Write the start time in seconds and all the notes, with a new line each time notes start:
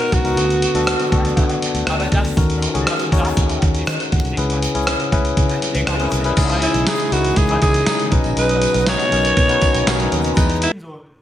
Already playing: B2 A#4 C#5 A#5
0.00 B3 D#4 F#4 A#4, closed hi-hat
0.12 B1 F#4, kick, closed hi-hat
0.24 C#2 B3 D#4 F#4 A#4, closed hi-hat
0.37 D2 D3 B3 D4 F#4 A4, closed hi-hat
0.50 closed hi-hat
0.62 closed hi-hat
0.74 D2 B3 D4 F#4 A4, closed hi-hat
0.87 cross-stick, closed hi-hat
1.00 closed hi-hat
1.12 D2 B3 D4 F#4 A4, kick, closed hi-hat
1.25 closed hi-hat
1.37 D3, kick, closed hi-hat
1.49 closed hi-hat
1.62 D5, closed hi-hat
1.74 D2, closed hi-hat
1.87 D2 B4, cross-stick, closed hi-hat
2.00 closed hi-hat
2.12 D2 A4, kick, closed hi-hat
2.25 closed hi-hat
2.36 D#2 D#3 C#4 D#4 F#4 A#4, kick, closed hi-hat
2.50 closed hi-hat
2.62 closed hi-hat
2.74 C#2 C#4 D#4 F#4 G#4, closed hi-hat
2.87 cross-stick, closed hi-hat
3.00 closed hi-hat
3.12 D#2 C#4 D#4 F#4 C#5, kick, closed hi-hat
3.25 closed hi-hat
3.37 D#2, kick, closed hi-hat
3.49 closed hi-hat
3.62 D#2, kick, closed hi-hat
3.75 closed hi-hat
3.87 D#3 D#5, cross-stick, closed hi-hat
4.00 closed hi-hat
4.12 D#2 F#5, kick, closed hi-hat
4.24 C2, closed hi-hat
4.37 C#2 C#3 C#4 E4 G#4 B4, closed hi-hat
4.50 closed hi-hat
4.62 closed hi-hat
4.75 C#2 C#4 E4 G#4 C#5, closed hi-hat
4.87 cross-stick, closed hi-hat
5.00 closed hi-hat
5.12 C#2 C#4 E4 G#4 B4, kick, closed hi-hat
5.25 closed hi-hat
5.37 C#3, kick, closed hi-hat
5.49 closed hi-hat
5.62 closed hi-hat
5.75 C#2, closed hi-hat
5.87 C#2, cross-stick, closed hi-hat
6.00 C#4 E4 G#4 A#4, closed hi-hat
6.12 C2, closed hi-hat
6.24 C#4 E4 G#4 B4, closed hi-hat
6.37 C#2 C#3 E3 G#3 C#4 D#4 E4 G#4 D#5, kick, closed hi-hat, crash, tambourine
6.50 closed hi-hat
6.62 E4, closed hi-hat, tambourine
6.74 B1, closed hi-hat
6.87 C#4 D#4 E4 G#4, snare, closed hi-hat, tambourine
7.00 closed hi-hat, tambourine
7.12 C#2 C#4 D#4 E4 F#4 A#4, closed hi-hat, tambourine
7.25 closed hi-hat, tambourine
7.36 C#2 G#4, kick, closed hi-hat, tambourine
7.49 C#4 D#4 E4 G#4, closed hi-hat
7.62 C#2 G#4, kick, closed hi-hat, tambourine
7.74 closed hi-hat, tambourine
7.87 C#3 C#4 D#4 E4 G#4, snare, closed hi-hat, tambourine
8.00 closed hi-hat
8.12 B1 B2 F#3 B3 C#4 D#4 F#4 B4, kick, closed hi-hat
8.24 A#1, closed hi-hat, tambourine
8.37 B1 B4, closed hi-hat, tambourine
8.49 closed hi-hat
8.62 closed hi-hat, tambourine
8.74 B1, closed hi-hat, tambourine
8.87 C#4 D#4 F#4 B4 C#5, snare, closed hi-hat, tambourine
9.00 closed hi-hat, tambourine
9.12 B1 C#4 D#4 F#4 A#4, closed hi-hat, tambourine
9.25 closed hi-hat, tambourine
9.37 B2, kick, closed hi-hat, tambourine
9.49 C#4 D#4 F#4 B4, closed hi-hat
9.62 kick, closed hi-hat, tambourine
9.74 B1, closed hi-hat
9.86 B1 C#4 D#4 F#4 A#4, snare, closed hi-hat, tambourine
10.00 closed hi-hat
10.12 D#2, closed hi-hat
10.24 closed hi-hat
10.37 E2 E3 G#3 D#4 E4 G#4 B4, kick, closed hi-hat, tambourine
10.50 closed hi-hat
10.62 E4, closed hi-hat, tambourine